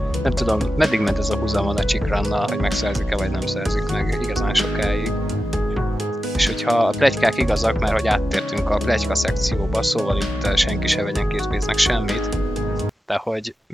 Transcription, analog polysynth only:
1.31 C#2 G#2 E3
3.19 B1 F#2 D#3
5.06 B1 G#2 D#3
6.93 B1 G#2 D#3
8.81 C#2 G#2 E3
10.69 B1 F#2 D#3
12.56 B1 G#2 D#3

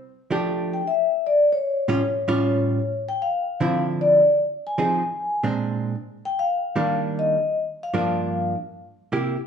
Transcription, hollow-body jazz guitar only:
0.31 F3 A3 D4 G4
1.88 A2 G3 C#4 F4
2.28 A2 G3 C#4 F4
3.61 D3 F3 C4 E4
4.78 F3 C4 D#4 G#4
5.43 A#2 G#3 C4 D4
6.76 D#3 G3 A#3 D4
7.94 G2 F3 A#3 D4
9.12 C3 A#3 E4 G4

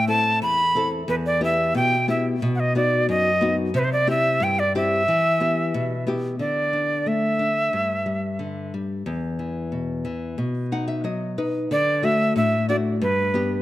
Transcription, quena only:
0.08 A5
0.43 B5
1.09 B4
1.26 D5
1.44 E5
1.76 G5
2.10 E5
2.55 F#5
2.60 D#5
2.77 D5
3.10 D#5
3.76 B4 C5
3.84 C5
3.93 D5
4.10 E5
4.43 G5
4.59 D5
4.77 E5
6.40 D5
7.08 E5
11.72 D5
12.04 E5
12.37 E5
12.69 D5
13.02 B4

